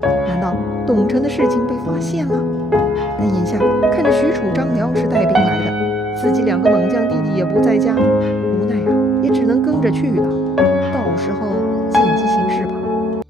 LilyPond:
<<
  \new Staff \with { instrumentName = "Upright piano" } { \time 6/8 \key cis \minor \tempo 4. = 46 cis''4. b'4. | gis'4 b'16 dis''16 cis''4~ cis''16 e''16 | fis''4. dis''4. | bis'4 r2 |
cis''4. gis''4. | }
  \new Staff \with { instrumentName = "Upright piano" } { \time 6/8 \key cis \minor cis,8 gis,8 <b gis'>8 <b gis'>8 e8 <b gis'>8 | cis,8 gis,8 <b gis'>8 <b gis'>8 e8 <b gis'>8 | gis,8 gis8 <bis gis'>8 <bis gis'>8 dis8 <bis gis'>8 | gis,8 gis8 <bis gis'>8 <bis gis'>8 dis8 <bis gis'>8 |
fis,8 cis8 <a a'>8 <a a'>8 fis8 <a a'>8 | }
>>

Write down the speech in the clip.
难道董承的事情被发现了？但眼下看着许褚、张辽是带兵来的，自己两个猛将弟弟也不在家，无奈啊，也只能跟着去了。到时候见机行事吧。